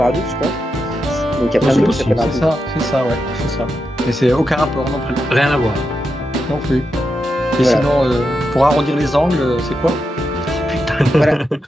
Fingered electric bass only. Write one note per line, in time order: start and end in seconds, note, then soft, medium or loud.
0.00 0.11 A1 loud
0.30 0.55 A1 medium
0.74 0.87 A#1 medium
0.90 1.02 A1 medium
1.04 1.41 G1 medium
1.48 1.65 A1 medium
1.63 1.88 G1 medium
1.92 2.17 F#1 medium
2.21 2.46 G1 medium
2.67 2.91 G1 loud
3.10 3.23 F1 medium
3.26 3.38 G1 loud
3.40 3.77 A1 medium
3.85 4.10 G1 medium
4.29 4.41 G1 medium
4.44 4.56 B1 medium
4.59 4.83 C2 loud
5.03 5.27 C2 medium
5.46 5.59 D2 medium
5.62 5.74 C2 medium
5.76 6.01 A#1 loud
6.21 6.45 C2 medium
6.49 6.62 A#1 medium
6.65 6.89 A1 medium
6.94 7.19 A#1 loud
7.38 7.75 A#1 medium
7.83 8.07 A1 medium
8.12 8.49 A#1 medium
8.56 8.81 C2 medium
9.01 9.13 A#1 medium
9.15 9.27 C#2 medium
9.29 9.54 D2 loud
9.74 9.99 D2 loud
10.18 10.30 D2 loud
10.33 10.46 E2 medium
10.47 10.85 D2 loud
10.92 11.04 C2 loud
11.07 11.31 D2 medium